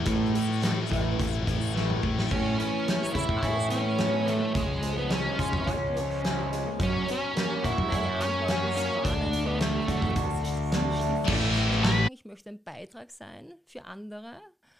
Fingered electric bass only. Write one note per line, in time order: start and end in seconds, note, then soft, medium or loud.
0.06 0.79 A2 loud
0.91 1.15 A1 medium
1.19 1.43 A1 medium
1.47 1.95 A1 medium
2.03 2.27 A2 medium
2.31 2.55 A2 medium
3.14 3.27 C#3 medium
3.29 3.41 A2 medium
3.42 4.39 A2 medium
4.55 5.28 C#2 loud
5.39 5.55 C#3 medium
5.53 5.65 G#1 medium
5.67 6.64 C#2 medium
6.79 7.04 F#2 medium
7.65 7.77 A#2 medium
7.78 7.90 F#2 medium
7.92 8.89 F#2 medium
9.05 9.77 D2 medium
9.88 10.04 D3 medium
10.02 10.14 A1 medium
10.16 11.12 D2 medium
11.28 12.09 A1 loud